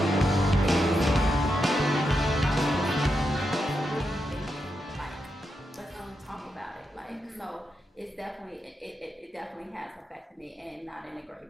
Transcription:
Already playing: fingered electric bass G2, tonewheel organ A#3 F4 A4
0.05 overdriven electric guitar G2 D3
0.20 fingered electric bass G1, overdriven electric guitar G2 D3, kick, open hi-hat
0.52 overdriven electric guitar G2 D3, fingered electric bass G2, kick
0.68 fingered electric bass F2, overdriven electric guitar G2 E3, snare, open hi-hat
1.00 fingered electric bass D2, overdriven electric guitar G2 D3, snare
1.07 floor tom
1.15 fingered electric bass D2, overdriven electric guitar D3 A3, tonewheel organ C4 F#4 D#5, kick, open hi-hat
1.48 overdriven electric guitar D3 A3
1.63 overdriven electric guitar D3 B3, lead electric guitar A3 D4, snare, open hi-hat
1.79 fingered electric bass D3
1.94 overdriven electric guitar D3 A3, lead electric guitar C4 F#4
2.10 fingered electric bass D2, overdriven electric guitar D3 A3, lead electric guitar A3 D4, kick, open hi-hat
2.42 overdriven electric guitar D3 A3, fingered electric bass D3, lead electric guitar A3 D4, kick
2.50 snare
2.57 overdriven electric guitar D3 B3, snare, open hi-hat
2.74 fingered electric bass F#2
2.88 overdriven electric guitar D3 A3, lead electric guitar A3 D4
2.97 fingered electric bass D3, snare
3.03 fingered electric bass D2, overdriven electric guitar D3 A3, lead electric guitar C4 F#4, kick, open hi-hat
3.35 overdriven electric guitar D3 A3, lead electric guitar C4 F#4
3.52 overdriven electric guitar D3 B3, snare, open hi-hat
3.68 fingered electric bass D3
3.84 overdriven electric guitar D3 A3, lead electric guitar C4 F#4
3.99 fingered electric bass D2, overdriven electric guitar D3 A3, lead electric guitar A3 D4, kick, open hi-hat
4.32 overdriven electric guitar D3 A3, fingered electric bass D3, kick
4.41 snare
4.47 overdriven electric guitar D3 B3, lead electric guitar D4 A4, snare, open hi-hat
4.63 fingered electric bass F#2
4.81 overdriven electric guitar D3 A3
4.88 fingered electric bass D2, tonewheel organ D#3, snare
4.93 fingered electric bass C2, overdriven electric guitar C3 G3, lead electric guitar C4 G4, tonewheel organ D4 A#4, kick, open hi-hat
5.28 overdriven electric guitar C3 G3
5.42 overdriven electric guitar C3 A3, lead electric guitar D4 A#4, snare, open hi-hat
5.59 fingered electric bass C3
5.75 overdriven electric guitar C3 G3
5.90 fingered electric bass C2, overdriven electric guitar C3 G3, lead electric guitar C4 G4, kick, open hi-hat
6.22 fingered electric bass C3, overdriven electric guitar C3 G3, lead electric guitar D4 A#4, kick
6.37 overdriven electric guitar C3 A3, lead electric guitar C4 G4, snare, open hi-hat
6.53 fingered electric bass F2
6.69 overdriven electric guitar C3 G3, lead electric guitar G3 D4
6.77 fingered electric bass C3
6.83 fingered electric bass G1, overdriven electric guitar G2 D3, tonewheel organ A#3 F4 A4, kick, open hi-hat
7.15 overdriven electric guitar G2 D3
7.31 overdriven electric guitar G2 E3, snare, open hi-hat
7.47 fingered electric bass G2
7.64 overdriven electric guitar G2 D3
7.71 lead electric guitar F3 C4
7.79 fingered electric bass G1, overdriven electric guitar G2 D3, kick, open hi-hat
8.10 fingered electric bass G2, overdriven electric guitar G2 D3, kick
8.20 snare
8.25 overdriven electric guitar G2 E3, snare, open hi-hat
8.42 fingered electric bass C2
8.57 overdriven electric guitar G2 D3, snare
8.65 fingered electric bass G2, floor tom

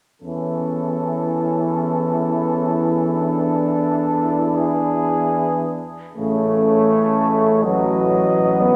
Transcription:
0.22 tuba E2, euphonium E3, trombone section C#4, french horn section E4, cornet A4
3.12 trombone section D4
4.56 cornet G#4
6.15 tuba A1, euphonium C#3, trombone section A3, french horn section A4, cornet C#5
7.63 tuba A1, euphonium F#3, trombone section F#3, french horn section B4, cornet D#5
8.60 trombone section B3

